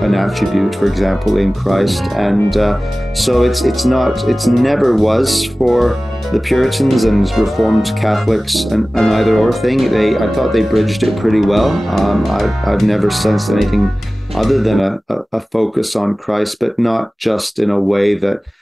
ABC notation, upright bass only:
X:1
M:4/4
L:1/8
Q:"Swing" 1/4=146
K:Db
V:1 name="Upright bass" clef=bass
_C,,2 G,,2 G,,,3 C,, | B,,,3 A,,, F,,,3 A,, | D,,4 A,,,4 | G,,,3 D,, D,,4 |
A,,,2 =G,,,2 E,,2 A,,2 | D,,3 A,, A,,,4 | D,,4 A,,,4 | F,,2 D,,2 C,,2 B,,,2 |
A,,,2 G,,,2 =G,,,2 =A,,,2 |]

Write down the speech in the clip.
an attribute, for example, in Christ, mm-hmm. and uh, so it's it's not it's never was for the Puritans and Reformed Catholics an, an either or thing. They I thought they bridged it pretty well. Um, I've I've never sensed anything other than a, a, a focus on Christ, but not just in a way that